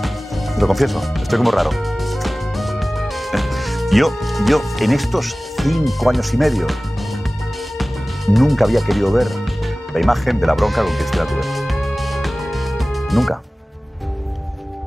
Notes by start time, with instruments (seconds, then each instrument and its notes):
Already playing: fingered electric bass G#2, string section D#4 C5 F#5
0.03 clean electric guitar F#4 C5 D#5, kick, snare, clap, closed hi-hat, high conga
0.19 muted clean electric guitar stroke, closed hi-hat
0.32 fingered electric bass G#1, muted clean electric guitar stroke, open hi-hat, low conga
0.46 clean electric guitar F#4 C5 D#5, closed hi-hat
0.60 fingered electric bass G#2, clean electric guitar F#4 C5 D#5, kick, closed hi-hat, muted conga, low conga
0.74 muted clean electric guitar stroke, closed hi-hat
0.87 fingered electric bass G#2, muted clean electric guitar stroke, open hi-hat
1.02 fingered electric bass D#2, clean electric guitar F#4 C5 D#5, closed hi-hat
1.16 muted clean electric guitar stroke, kick, snare, high conga
1.29 fingered electric bass G#2, clean electric guitar F#4 C5 D#5, snare, high conga
1.43 muted clean electric guitar stroke, snare
1.57 fingered electric bass G1, muted clean electric guitar stroke, snare
1.71 fingered electric bass G#1, clean electric guitar C4 F#4 A#4, string section F#4 F#5, flugelhorn A#4, kick, closed hi-hat, muted conga
1.84 muted clean electric guitar stroke, closed hi-hat
1.98 fingered electric bass G#1, muted clean electric guitar stroke, open hi-hat, muted conga
2.12 clean electric guitar C4 F#4 A#4, flugelhorn C5, closed hi-hat
2.25 clean electric guitar C4 F#4 A#4, kick, snare, clap, closed hi-hat, high conga
2.40 fingered electric bass G#1, muted clean electric guitar stroke, closed hi-hat
2.54 fingered electric bass G#2, flugelhorn D#5, muted clean electric guitar stroke, open hi-hat, low conga
2.67 clean electric guitar C4 F#4 A#4, closed hi-hat
2.82 fingered electric bass G#1, string section G#4 G#5, muted clean electric guitar stroke, kick, closed hi-hat
2.95 clean electric guitar C4 F#4 A#4, closed hi-hat
3.09 clean electric guitar C4 F#4 A#4, flugelhorn C5, open hi-hat
3.23 muted clean electric guitar stroke, closed hi-hat
3.37 fingered electric bass C2, muted clean electric guitar stroke, kick, snare, clap, closed hi-hat, high conga
3.50 clean electric guitar C4 F#4 A#4, closed hi-hat, high conga
3.65 fingered electric bass A#1, clean electric guitar C#4 G#4 A#4, string section A#4 A#5, flugelhorn A#4, open hi-hat
3.78 muted clean electric guitar stroke, closed hi-hat
3.91 clean electric guitar C#4 G#4 A#4, flugelhorn G#4, kick, closed hi-hat, muted conga
4.06 muted clean electric guitar stroke, closed hi-hat
4.20 fingered electric bass A#1, muted clean electric guitar stroke, open hi-hat, muted conga
4.34 clean electric guitar C#4 G#4 A#4, closed hi-hat
4.47 clean electric guitar C#4 G#4 A#4, kick, snare, clap, closed hi-hat, high conga
4.62 fingered electric bass A#1, muted clean electric guitar stroke, closed hi-hat
4.75 fingered electric bass A#2, muted clean electric guitar stroke, open hi-hat, low conga
4.89 clean electric guitar C#4 G#4 A#4, closed hi-hat
5.03 fingered electric bass A#2, muted clean electric guitar stroke, kick, closed hi-hat, muted conga
5.17 muted clean electric guitar stroke, closed hi-hat
5.31 open hi-hat
5.45 muted clean electric guitar stroke, closed hi-hat
5.58 fingered electric bass A#1, clean electric guitar C#4 G#4 A#4, string section C5 C6, kick, snare, clap, closed hi-hat, high conga
5.73 muted clean electric guitar stroke, closed hi-hat, high conga
5.86 fingered electric bass G1, muted clean electric guitar stroke, open hi-hat
6.00 clean electric guitar C#4 G#4 A#4, closed hi-hat
6.13 fingered electric bass G#1, clean electric guitar C4 F#4 A#4, string section A#4 A#5, kick, closed hi-hat, muted conga
6.28 muted clean electric guitar stroke, closed hi-hat
6.42 fingered electric bass G#1, muted clean electric guitar stroke, open hi-hat, muted conga
6.55 clean electric guitar C4 F#4 A#4, closed hi-hat
6.68 clean electric guitar C4, kick, snare, clap, closed hi-hat, high conga
6.72 clean electric guitar F#4 A#4
6.83 fingered electric bass G#1, muted clean electric guitar stroke, closed hi-hat
6.97 fingered electric bass G#2, muted clean electric guitar stroke, open hi-hat, low conga
7.10 clean electric guitar C4 F#4 A#4, closed hi-hat
7.25 fingered electric bass G#1, muted clean electric guitar stroke, kick, closed hi-hat, muted conga
7.39 clean electric guitar C4 F#4 A#4, closed hi-hat
7.53 clean electric guitar C4 F#4 A#4, open hi-hat
7.67 muted clean electric guitar stroke, closed hi-hat
7.80 fingered electric bass C2, muted clean electric guitar stroke, kick, snare, clap, closed hi-hat, high conga
7.94 clean electric guitar C4 F#4 A#4, closed hi-hat, high conga
8.07 fingered electric bass G1, clean electric guitar C4 F#4 A#4, snare, open hi-hat
8.21 muted clean electric guitar stroke, closed hi-hat
8.36 fingered electric bass G#1, clean electric guitar C4 F#4 A#4, kick, closed hi-hat, muted conga
8.49 muted clean electric guitar stroke, closed hi-hat
8.65 fingered electric bass G#1, muted clean electric guitar stroke, open hi-hat, muted conga
8.77 clean electric guitar C4 F#4 A#4, closed hi-hat
8.91 clean electric guitar C4 F#4 A#4, kick, snare, clap, closed hi-hat, high conga
9.06 fingered electric bass G#1, muted clean electric guitar stroke, closed hi-hat
9.20 fingered electric bass G#2, muted clean electric guitar stroke, open hi-hat, low conga
9.32 clean electric guitar C4 F#4 A#4, closed hi-hat
9.47 fingered electric bass G#1, kick, snare, muted conga
9.61 clean electric guitar C4 F#4 A#4, snare
9.76 clean electric guitar C4 F#4 A#4
9.89 muted clean electric guitar stroke, high tom
10.03 fingered electric bass C2, clean electric guitar C4 F#4 A#4, kick, mid tom, high conga
10.17 muted clean electric guitar stroke, high conga
10.30 fingered electric bass C2, muted clean electric guitar stroke, floor tom
10.45 clean electric guitar C4 F#4 A#4, floor tom
10.58 fingered electric bass C#2, clean electric guitar F4 G#4 C5, string section G#4 G#5, flugelhorn C5, kick, crash, muted conga
10.72 closed hi-hat
10.86 fingered electric bass C#2, muted clean electric guitar stroke, open hi-hat, muted conga
10.99 clean electric guitar F4 G#4 C5, closed hi-hat
11.13 flugelhorn C5, muted clean electric guitar stroke, kick, snare, clap, closed hi-hat, high conga
11.27 fingered electric bass C#2, clean electric guitar F4 G#4 C5, closed hi-hat
11.42 fingered electric bass C#3, muted clean electric guitar stroke, open hi-hat
11.55 muted clean electric guitar stroke, closed hi-hat
11.69 fingered electric bass C#2, clean electric guitar F4 G#4 C5, flugelhorn C#5, kick, closed hi-hat
11.83 muted clean electric guitar stroke, closed hi-hat
11.97 fingered electric bass C#2, muted clean electric guitar stroke, open hi-hat
12.11 clean electric guitar F4 G#4 C5, closed hi-hat
12.25 flugelhorn A#4, muted clean electric guitar stroke, kick, snare, clap, closed hi-hat, high conga
12.39 clean electric guitar F4 G#4 C5, closed hi-hat, high conga
12.52 fingered electric bass C2, clean electric guitar F4 G#4 C5, open hi-hat
12.66 muted clean electric guitar stroke, closed hi-hat
12.80 fingered electric bass C#2, clean electric guitar F4 G#4 C5, flugelhorn G#4, kick, closed hi-hat, muted conga
12.94 closed hi-hat
13.08 fingered electric bass C#2, muted clean electric guitar stroke, open hi-hat, muted conga
13.22 clean electric guitar F4 G#4 C5, closed hi-hat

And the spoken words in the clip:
Lo confieso, estoy como raro. Yo, yo en estos cinco años y medio nunca había querido ver la imagen de la bronca con Cristina Cubero. Nunca.